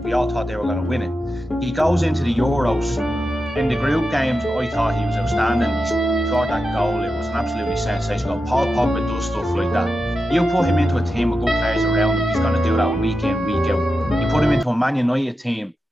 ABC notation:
X:1
M:5/4
L:1/16
Q:1/4=102
K:Dm
V:1 name="Soprano saxophone"
z16 z2 B2 | d4 f d2 d e4 f6 e2- | e4 a g f2 e2 f6 z2 d2 | _d4 A d2 =d2 e f4 z4 e2- |
e4 ^c3 G =B2 c6 e4 |]
V:2 name="Felt piano"
F4 _D2 F4 D2 F4 D2 F2 | D4 A2 D4 A2 D4 F2 D2 | E4 D2 F4 D2 A4 D2 F2 | _D4 F2 B,4 F2 D4 F2 =D2 |
E4 ^C2 E4 C2 G4 C2 F2 |]
V:3 name="Double bass" clef=bass
B,,,4 F,,4 B,,,2 z2 F,,4 B,,,4 | D,,4 A,,,4 D,,2 z2 A,,,4 D,,4 | D,,4 A,,,4 D,,2 z2 A,,,4 D,,4 | B,,,4 F,,4 B,,,2 z2 F,,4 B,,,4 |
A,,,4 E,,4 A,,,2 z2 E,,4 A,,,4 |]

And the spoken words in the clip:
We all thought they were going to win it. He goes into the Euros. In the group games, I thought he was outstanding. He scored that goal. It was an absolutely sensational goal. Paul Pogba does stuff like that. You put him into a team with good players around him, he's going to do that week in, week out. You put him into a Man United team